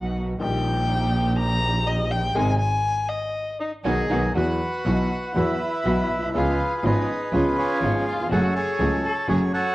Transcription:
0.00 0.31 B1 medium
0.00 0.32 B1 medium
0.00 0.32 B2 medium
0.00 0.31 D#3 medium
0.00 0.32 F#3 medium
0.00 0.31 B3 medium
0.00 0.32 B3 soft
0.00 0.31 D#4 medium
0.00 0.31 F#4 medium
0.00 0.33 F#4 medium
0.00 0.14 F#5 medium
0.39 2.26 A#1 medium
0.39 2.26 A#2 medium
0.39 2.25 D#3 medium
0.39 2.25 G3 medium
0.39 2.26 A#3 medium
0.39 2.26 A#3 soft
0.39 2.26 D#4 medium
0.39 2.26 G4 medium
0.39 2.27 G4 medium
0.39 1.34 G5 loud
1.39 1.88 A#5 loud
1.87 2.13 D#5 medium
2.11 2.37 G5 medium
2.35 2.54 G#1 medium
2.35 2.51 C3 medium
2.35 2.51 D#3 loud
2.35 2.51 G#3 medium
2.35 2.51 C4 medium
2.35 2.51 D#4 medium
2.35 2.51 G#4 medium
2.35 2.59 G#5 medium
2.60 3.10 G#5 loud
3.09 3.60 D#5 medium
3.60 3.72 D#4 medium
3.60 3.71 D#5 medium
3.85 4.04 B1 medium
3.85 4.02 B2 medium
3.85 4.02 D#3 medium
3.85 4.01 F#3 medium
3.85 4.01 B3 medium
3.85 4.01 D#4 medium
3.85 4.01 F#4 medium
3.85 4.32 G#4 medium
3.85 4.33 D#5 medium
3.85 4.32 G#5 medium
4.10 4.29 B1 medium
4.10 4.27 B2 medium
4.10 4.27 D#3 medium
4.10 4.27 F#3 medium
4.10 4.26 B3 medium
4.10 4.26 D#4 medium
4.10 4.26 F#4 medium
4.34 4.56 E2 medium
4.34 4.57 E2 medium
4.34 4.57 E3 medium
4.34 4.57 F#3 medium
4.34 4.56 B3 medium
4.34 4.57 B3 medium
4.34 4.56 E4 medium
4.34 4.57 F#4 medium
4.34 5.32 F#4 medium
4.34 5.33 B4 medium
4.34 5.39 F#5 medium
4.85 5.07 B1 medium
4.85 5.07 B2 medium
4.85 5.07 E3 medium
4.85 5.07 F#3 medium
4.85 5.06 B3 medium
4.85 5.07 B3 medium
4.85 5.07 E4 medium
4.85 5.07 F#4 medium
5.35 5.56 E2 medium
5.35 5.57 E2 medium
5.35 5.57 E3 medium
5.35 5.57 F#3 medium
5.35 5.56 B3 medium
5.35 5.57 B3 medium
5.35 5.56 E4 medium
5.35 6.30 E4 medium
5.35 5.56 F#4 medium
5.35 5.57 F#4 medium
5.35 6.31 B4 medium
5.35 6.38 E5 medium
5.84 6.06 B1 medium
5.84 6.06 B2 medium
5.84 6.06 E3 medium
5.84 6.06 F#3 medium
5.84 6.06 B3 medium
5.84 6.06 E4 medium
5.84 6.06 F#4 medium
6.09 6.33 B1 soft
6.17 6.23 A#1 soft
6.22 6.28 B1 medium
6.29 6.35 C2 medium
6.34 6.55 C#2 medium
6.34 6.55 C#3 medium
6.34 6.55 F3 medium
6.34 6.55 B3 medium
6.34 6.55 C#4 medium
6.34 6.55 F4 medium
6.34 6.74 F4 medium
6.34 6.56 G#4 medium
6.34 6.84 G#4 medium
6.34 6.84 B4 medium
6.34 6.75 F5 medium
6.78 6.84 F4 soft
6.78 6.84 F5 medium
6.83 7.04 G#1 medium
6.83 7.05 G#1 medium
6.83 7.05 G#2 medium
6.83 7.04 F3 medium
6.83 7.04 B3 medium
6.83 7.05 C#4 medium
6.83 7.30 D#4 medium
6.83 7.05 F4 medium
6.83 7.05 G#4 medium
6.83 7.32 G#4 medium
6.83 7.79 B4 medium
6.83 7.30 D#5 medium
7.32 7.53 C#2 medium
7.32 7.54 C#2 medium
7.32 7.54 C#3 medium
7.32 7.54 F3 medium
7.32 7.53 B3 medium
7.32 7.54 B3 medium
7.32 7.53 C#4 medium
7.32 7.54 C#4 medium
7.32 7.45 C#4 medium
7.32 7.53 F4 medium
7.32 7.57 F4 medium
7.32 7.54 G#4 medium
7.32 7.57 G#4 medium
7.32 7.45 C#5 medium
7.58 8.04 C#4 medium
7.58 8.27 F4 medium
7.58 8.28 G#4 medium
7.58 8.08 C#5 medium
7.81 8.02 G#1 medium
7.81 8.03 G#1 medium
7.81 8.03 G#2 medium
7.81 8.02 F3 medium
7.81 8.02 B3 medium
7.81 8.03 B3 medium
7.81 8.02 C#4 medium
7.81 8.03 C#4 medium
7.81 8.02 F4 medium
7.81 8.03 G#4 medium
8.07 8.30 F4 medium
8.07 8.30 F5 medium
8.13 8.19 D#2 soft
8.20 8.25 E2 medium
8.26 8.31 F2 medium
8.30 8.51 F#1 medium
8.30 8.52 F#2 medium
8.30 8.52 F#3 medium
8.30 8.51 A3 medium
8.30 8.52 A3 medium
8.30 8.52 C#4 medium
8.30 8.51 F#4 medium
8.30 8.54 F#4 medium
8.30 8.51 G#4 medium
8.30 8.52 G#4 medium
8.30 9.25 A4 medium
8.30 8.54 C#5 medium
8.30 8.54 F#5 medium
8.56 9.01 G#4 medium
8.56 9.28 C#5 medium
8.56 9.06 G#5 medium
8.79 9.00 C#2 medium
8.79 9.00 C#3 medium
8.79 9.00 F#3 medium
8.79 9.00 A3 medium
8.79 9.00 C#4 medium
8.79 9.00 F#4 medium
8.79 9.00 G#4 medium
9.04 9.27 A4 medium
9.04 9.27 A5 medium
9.28 9.49 F#1 medium
9.28 9.49 F#2 medium
9.28 9.49 F#3 medium
9.28 9.49 A3 medium
9.28 9.49 C#4 medium
9.28 9.49 F#4 medium
9.28 9.49 G#4 medium
9.28 9.40 G#4 medium
9.28 9.52 C#5 medium
9.28 9.40 G#5 medium
9.54 9.75 F#4 medium
9.54 9.75 A4 medium
9.54 9.75 C#5 medium
9.54 9.75 F#5 loud

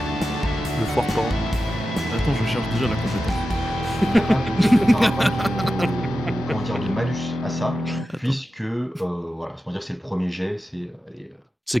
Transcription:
0.00 0.13 D2 medium
0.00 0.20 D3 medium
0.00 0.22 A3 medium
0.00 0.22 D4 medium
0.00 0.22 F#4 medium
0.00 0.45 A5 medium
0.20 0.35 D2 medium
0.20 0.65 D3 medium
0.20 0.45 A3 loud
0.20 0.44 D4 loud
0.20 0.42 F#4 medium
0.20 snare loud
0.20 closed hi-hat medium
0.43 0.57 D2 medium
0.43 1.08 A3 soft
0.43 1.09 D4 medium
0.43 1.10 F#4 medium
0.43 0.85 E5 medium
0.43 kick medium
0.64 0.78 D2 medium
0.64 1.09 D3 medium
0.64 0.89 A3 medium
0.64 0.88 D4 medium
0.64 0.87 F#4 medium
0.64 closed hi-hat medium
0.87 1.01 D2 medium
0.87 1.31 A3 medium
0.87 1.31 D4 medium
0.87 1.30 F#4 medium
0.87 1.10 F#5 medium
1.09 1.23 G1 medium
1.09 1.30 D3 medium
1.09 1.30 A3 medium
1.09 1.30 D4 medium
1.09 1.31 F#4 medium
1.09 1.31 F#5 medium
1.09 snare loud
1.09 closed hi-hat medium
1.31 1.45 A1 medium
1.31 1.52 A2 medium
1.31 1.53 E3 medium
1.31 1.53 A3 medium
1.31 1.54 C4 medium
1.31 1.54 E4 medium
1.31 3.03 E5 medium
1.31 kick medium
1.52 1.80 A1 medium
1.52 1.96 A2 medium
1.52 1.97 E3 medium
1.52 1.77 A3 medium
1.52 1.76 C4 medium
1.52 1.74 E4 loud
1.52 kick loud
1.52 closed hi-hat medium
1.75 1.97 A3 medium
1.75 1.98 C4 medium
1.75 1.98 E4 medium
1.96 2.11 E2 medium
1.96 2.41 A2 medium
1.96 2.41 E3 medium
1.96 2.19 A3 medium
1.96 2.19 C4 medium
1.96 2.17 E4 medium
1.96 snare medium
1.96 closed hi-hat soft
2.19 2.33 A1 medium
2.19 2.84 A3 medium
2.19 2.85 C4 soft
2.19 2.86 E4 medium
2.19 kick medium
2.40 2.54 A1 medium
2.40 2.84 A2 medium
2.40 2.84 E3 medium
2.40 2.63 A3 medium
2.40 2.62 C4 medium
2.40 2.62 E4 medium
2.40 high tom medium
2.52 high tom soft
2.63 2.77 A1 medium
2.63 3.07 A3 medium
2.63 3.06 C4 soft
2.63 3.04 E4 medium
2.74 snare soft
2.84 3.12 A1 medium
2.84 3.27 E3 medium
2.84 3.07 A3 medium
2.84 3.07 C4 medium
2.84 3.06 E4 medium
2.84 mid tom medium
3.06 3.28 A3 soft
3.06 3.28 C4 medium
3.06 3.27 E4 medium
3.06 snare medium
3.18 floor tom medium
3.28 3.40 E1 medium
3.28 3.50 E2 medium
3.28 3.51 B2 medium
3.28 3.52 E3 medium
3.28 3.52 G3 medium
3.28 3.53 B3 medium
3.28 3.41 G5 medium
3.28 kick medium
3.28 snare medium
3.32 3.54 E4 medium
3.50 7.97 E1 medium
3.50 8.00 E2 medium
3.50 8.01 B2 medium
3.50 8.02 E3 medium
3.50 8.03 G3 medium
3.50 8.03 B3 medium
3.50 7.56 G5 medium
3.50 kick medium
3.50 crash medium
3.54 8.04 E4 medium

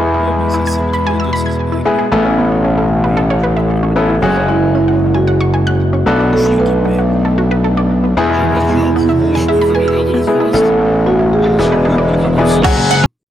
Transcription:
0.00 1.82 E2 medium
0.00 4.18 B2 medium
0.00 0.59 G#3 medium
0.00 2.09 G#3 medium
0.00 0.08 G#3 medium
0.00 0.59 B3 medium
0.00 0.59 E4 medium
0.00 2.09 E4 medium
0.00 0.59 G#4 loud
0.14 0.21 E4 medium
0.27 0.34 B3 medium
0.54 0.61 E4 medium
0.67 0.74 G#5 medium
0.93 1.00 B5 medium
1.07 1.13 G#5 medium
1.20 1.26 E6 medium
1.33 1.40 B5 medium
1.46 1.53 G#6 medium
1.72 1.79 E4 medium
1.85 2.03 G#3 medium
1.85 1.92 B3 medium
1.85 2.03 B3 medium
1.85 2.03 E4 medium
1.85 2.03 G#4 medium
1.99 2.05 G#4 medium
2.12 4.18 A1 medium
2.12 2.18 A3 medium
2.12 4.20 A3 medium
2.12 2.82 B3 medium
2.12 2.83 C#4 medium
2.12 4.20 C#4 medium
2.12 2.83 E4 medium
2.12 2.83 A4 medium
2.25 2.32 C#4 medium
2.38 2.45 B3 medium
2.64 2.71 C#4 medium
2.78 2.84 A4 medium
3.04 3.11 B4 medium
3.17 3.24 A4 loud
3.30 3.37 C#5 medium
3.43 3.50 B4 medium
3.57 3.63 E5 medium
3.83 3.90 C#4 medium
3.96 4.14 B3 medium
3.96 4.03 B3 medium
3.96 4.14 C#4 medium
3.96 4.14 E4 medium
3.96 4.14 A4 medium
4.09 4.16 E4 medium
4.22 6.03 F#1 medium
4.22 6.05 C#3 medium
4.22 4.29 F#3 medium
4.22 4.93 G#3 medium
4.22 6.05 G#3 medium
4.22 4.93 C#4 medium
4.22 4.93 F#4 medium
4.22 6.05 F#4 medium
4.22 4.93 G#4 medium
4.35 4.42 C#4 medium
4.48 4.55 G#3 medium
4.48 4.73 E4 medium
4.75 4.82 C#4 medium
4.75 5.12 E4 medium
4.88 4.95 F#5 medium
5.14 6.36 F#4 medium
5.14 5.21 G#5 medium
5.27 5.34 F#5 medium
5.41 5.47 C#6 medium
5.54 5.60 G#5 medium
5.67 5.74 F#6 medium
5.93 6.00 C#4 medium
6.06 8.13 B1 medium
6.06 11.55 B2 medium
6.06 6.13 A3 medium
6.06 8.15 A3 medium
6.06 6.91 B3 medium
6.06 6.91 D4 medium
6.06 8.15 D4 medium
6.06 6.91 F#4 medium
6.06 6.91 A4 loud
6.19 6.26 D4 medium
6.33 6.39 F#3 medium
6.33 6.60 A4 loud
6.46 6.53 B3 medium
6.59 6.66 A3 medium
6.59 8.13 B4 medium
6.85 6.92 B3 medium
6.99 7.05 F#4 medium
7.25 7.32 A4 medium
7.38 7.45 F#4 medium
7.51 7.58 B4 medium
7.64 7.71 A4 medium
7.77 7.84 D5 medium
8.04 8.11 B3 medium
8.17 10.24 E2 medium
8.17 9.01 G#3 medium
8.17 8.24 G#3 medium
8.17 10.52 G#3 medium
8.17 9.01 B3 medium
8.17 10.52 E4 medium
8.17 9.01 E4 medium
8.17 9.01 G#4 loud
8.30 8.37 E4 medium
8.43 8.50 E3 medium
8.56 8.63 B3 medium
8.69 8.76 G#3 medium
8.69 8.94 E4 medium
8.96 9.03 B3 medium
8.96 9.50 E4 medium
9.09 9.16 E5 medium
9.35 9.42 G#5 medium
9.48 9.76 G#4 medium
9.48 9.55 E5 medium
9.61 9.68 B5 medium
9.75 10.50 B4 loud
9.75 9.81 G#5 medium
9.88 9.95 E6 medium
10.14 10.21 B3 medium
10.27 10.45 G#3 medium
10.27 10.34 G#3 medium
10.27 10.45 B3 medium
10.27 10.45 E4 medium
10.27 10.45 G#4 medium
10.40 10.47 E4 medium
10.53 11.57 A1 medium
10.53 10.60 E3 medium
10.53 11.58 A3 medium
10.53 11.24 B3 medium
10.53 11.25 C#4 medium
10.53 11.58 C#4 medium
10.53 11.25 E4 medium
10.53 11.25 A4 medium
10.53 11.08 A4 loud
10.67 10.73 B3 medium
10.80 10.87 A3 medium
11.06 11.13 B3 medium
11.06 11.34 F#4 medium
11.19 11.26 E4 medium
11.33 12.08 G#4 medium
11.46 11.53 A4 medium
11.59 12.62 E1 medium
11.59 12.63 D3 medium
11.59 12.63 G#3 medium
11.59 12.22 B3 medium
11.59 12.22 D4 medium
11.59 11.66 E4 loud
11.59 12.22 E4 medium
11.59 12.63 E4 medium
11.59 12.22 G#4 medium
11.72 11.79 B4 medium
11.85 11.92 G#4 medium
11.98 12.05 D5 medium
12.25 12.31 B3 medium
12.38 12.45 G#3 medium
12.38 12.56 B3 medium
12.38 12.56 D4 medium
12.38 12.56 E4 medium
12.38 12.56 G#4 medium
12.51 12.58 D4 medium
12.64 13.06 F#1 loud
12.64 13.06 F#3 loud
12.64 13.06 G#3 medium
12.64 13.06 C#4 medium
12.64 12.73 F#4 medium
12.64 13.06 F#4 medium
12.64 13.06 G#4 loud
12.64 kick loud
12.64 closed hi-hat medium
12.64 crash loud
12.91 13.02 F#5 medium
12.91 muted clean electric guitar stroke soft
12.91 closed hi-hat medium

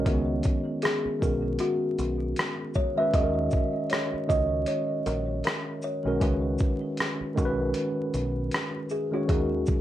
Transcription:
0.05 0.40 C#2 loud
0.05 0.95 D#3 medium
0.05 0.95 G#3 medium
0.05 0.97 B3 medium
0.05 0.95 C#4 medium
0.05 0.96 F#4 medium
0.05 0.85 A#4 medium
0.05 kick loud
0.05 closed hi-hat medium
0.43 kick loud
0.43 closed hi-hat medium
0.43 shaker medium
0.82 1.62 G#4 medium
0.82 cross-stick loud
0.82 closed hi-hat medium
1.06 muted picked electric bass stroke soft
1.19 1.56 B1 medium
1.19 2.37 D#3 medium
1.19 2.38 G#3 medium
1.19 2.38 C#4 medium
1.19 2.39 F#4 medium
1.19 2.39 A#4 medium
1.19 kick medium
1.19 shaker medium
1.59 2.71 F#4 medium
1.59 closed hi-hat medium
1.99 2.33 B1 medium
1.99 closed hi-hat soft
1.99 shaker soft
2.36 cross-stick loud
2.36 closed hi-hat medium
2.74 2.98 C#5 loud
2.74 kick medium
2.74 shaker soft
2.96 3.09 D#3 medium
2.96 3.10 G#3 medium
2.96 3.10 C#4 medium
2.96 3.10 F#4 medium
2.96 3.11 B4 medium
2.96 3.14 E5 medium
3.13 3.48 D#2 loud
3.13 4.02 D#3 medium
3.13 4.03 G#3 medium
3.13 4.03 C#4 medium
3.13 4.04 F#4 medium
3.13 3.23 G#4 medium
3.13 3.93 D#5 medium
3.13 kick loud
3.13 closed hi-hat medium
3.23 4.08 A#4 medium
3.51 kick loud
3.51 shaker medium
3.90 4.30 C#5 loud
3.90 cross-stick loud
3.90 closed hi-hat medium
4.14 muted picked electric bass stroke soft
4.27 4.64 C#2 medium
4.27 5.45 D#3 medium
4.27 5.46 G#3 medium
4.27 5.46 C#4 medium
4.27 5.46 F#4 medium
4.27 5.47 C#5 medium
4.27 4.69 D#5 medium
4.27 kick medium
4.27 shaker soft
4.66 4.85 C#5 medium
4.66 closed hi-hat medium
5.06 5.41 A#1 medium
5.06 5.44 A#4 medium
5.06 closed hi-hat soft
5.06 shaker soft
5.44 5.62 A#4 medium
5.44 cross-stick loud
5.44 closed hi-hat medium
5.82 6.01 C#5 medium
5.82 shaker soft
6.04 6.20 B1 medium
6.04 6.17 D#3 medium
6.04 6.17 G#3 medium
6.04 6.18 C#4 medium
6.04 6.18 F#4 medium
6.04 6.19 A#4 medium
6.19 6.56 C#2 loud
6.19 7.09 D#3 medium
6.19 7.10 G#3 medium
6.19 7.10 C#4 medium
6.19 7.11 F#4 medium
6.19 7.33 B4 medium
6.19 7.11 B4 medium
6.19 kick loud
6.19 closed hi-hat medium
6.58 kick loud
6.58 shaker medium
6.97 cross-stick loud
6.97 closed hi-hat medium
7.21 muted picked electric bass stroke soft
7.34 7.72 B1 medium
7.34 8.53 D#3 medium
7.34 8.53 G#3 medium
7.34 8.54 C#4 medium
7.34 8.54 F#4 medium
7.34 7.45 A#4 medium
7.34 kick medium
7.34 shaker soft
7.45 8.58 B4 loud
7.74 closed hi-hat medium
8.14 8.48 B1 medium
8.14 closed hi-hat soft
8.14 shaker soft
8.51 cross-stick loud
8.51 closed hi-hat medium
8.89 9.14 G#4 medium
8.89 shaker soft
9.11 9.24 D#3 medium
9.11 9.25 G#3 medium
9.11 9.25 C#4 medium
9.11 9.28 F#4 medium
9.11 9.26 F#4 medium
9.11 9.26 C#5 medium
9.27 9.64 D#2 loud
9.27 9.81 D#3 medium
9.27 9.81 G#3 medium
9.27 9.81 C#4 medium
9.27 9.81 F#4 medium
9.27 9.81 G#4 medium
9.27 9.81 A#4 medium
9.27 kick medium
9.27 closed hi-hat medium
9.66 kick loud
9.66 shaker medium

